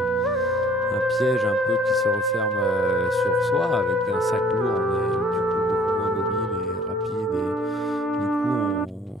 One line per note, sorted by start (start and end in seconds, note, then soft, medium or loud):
0.00 0.28 B4 medium
0.27 0.37 D5 medium
0.36 2.63 C5 medium
2.62 4.12 B4 medium
4.13 4.63 A4 medium
4.62 5.25 G4 medium
5.23 6.91 A4 medium
7.25 8.86 D4 medium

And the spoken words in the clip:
euh, un piège un peu qui se referme euh, sur soi. Avec un sac lourd, on est du coup beaucoup moins mobile et rapide, et du coup, on,